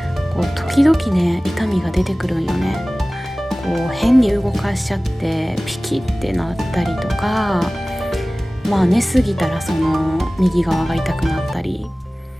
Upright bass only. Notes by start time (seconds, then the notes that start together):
Already playing: A#1
0.42 C2
0.94 D2
1.97 E2
2.48 D2
3.00 C2
4.03 A#1
4.54 C2
5.06 D2
6.08 A1
7.11 G1
8.14 A1
8.65 A#1
9.17 C2
10.20 G1
11.23 D2